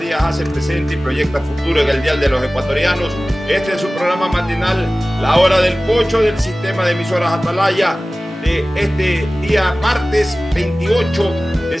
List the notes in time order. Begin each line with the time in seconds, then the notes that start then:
Already playing: E3 A3
0.03 A3 C#4 A4
0.19 D2 D3 A3 D4 F#4, kick, closed hi-hat
0.54 D2 D3 A3 D4, closed hi-hat
0.59 F#4
0.71 A3 D4 F#4
0.89 D3, closed hi-hat
1.06 A3 D4 F#4
1.23 C#2 A3 D4 F#4, snare, closed hi-hat
1.57 D3 A3 D4 F#4 E5, closed hi-hat
1.76 A3 D4 F#4
1.92 A3, closed hi-hat
2.11 A3 D4 F#4
2.26 G1 G3 A3 D4 D5, kick, closed hi-hat
2.30 G4
2.61 G3 A3 D4, closed hi-hat
2.65 G4
2.80 A3 D4 G4
2.95 G3 C#5, closed hi-hat
3.14 A3 D4 G4
3.29 G3 A3 D4 G4 D5, kick, snare, closed hi-hat
3.64 G3 A3 D4, closed hi-hat
3.68 G4
3.81 A3 D4 G4
3.98 A3 A5, closed hi-hat
4.15 A3 D4 G4
4.32 A1 A2 E3 A3 C#4 E4, kick, closed hi-hat
4.52 G5
4.67 A1 E3 A3 C#4 F#5, closed hi-hat
4.71 E4
4.85 A3 C#4 E4
5.01 E3, closed hi-hat
5.18 A3 C#4 E4
5.35 F#1 A2 E3 A3 C#4 E4 E5, snare, closed hi-hat
5.70 E3 A3 C#4, closed hi-hat
5.74 E4
5.87 A3 C#4 E4
6.04 A3, closed hi-hat
6.22 A3 C#4 E4
6.39 A2 E3 A3 C#4 E4 E5, kick, closed hi-hat
6.74 E3 A3 C#4 E4, closed hi-hat
6.91 A3 C#4 E4
7.08 E3, closed hi-hat
7.26 A3 C#4 E4
7.43 A2 E3 A3 C#4 E4, snare, closed hi-hat
7.78 E3 A3 C#4, closed hi-hat
7.82 E4
7.96 A3 C#4 E4
8.12 A3, closed hi-hat
8.30 A3 C#4 E4
8.46 D2 D3 A3, kick, closed hi-hat
8.50 D4 F#4
8.81 D2 D3 A3 D4 F#4, closed hi-hat
8.99 A3 D4 F#4
9.15 D3, closed hi-hat
9.31 A3 D4 F#4
9.48 C#2 A3 D4 F#4, snare, closed hi-hat
9.82 D3 A3 D4 F#4 F#5, closed hi-hat
10.00 A3 D4 F#4
10.17 A3, closed hi-hat
10.35 A3 D4 F#4 E5
10.51 E2 B2 E3 G#3 B3 E4 D5, kick, closed hi-hat
10.86 B2 E3 G#3 B3 E4 C#5, closed hi-hat
11.04 E3 G#3 B3 E4
11.20 E3, closed hi-hat
11.38 E3 G#3 B3 E4
11.54 E2 B2 E3 G#3 B3 E4 B4, kick, snare, closed hi-hat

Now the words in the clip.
días hace presente y proyecta futuro en el Dial de los Ecuatorianos. Este es su programa matinal, La Hora del Pocho del sistema de emisoras Atalaya, de este día martes 28 de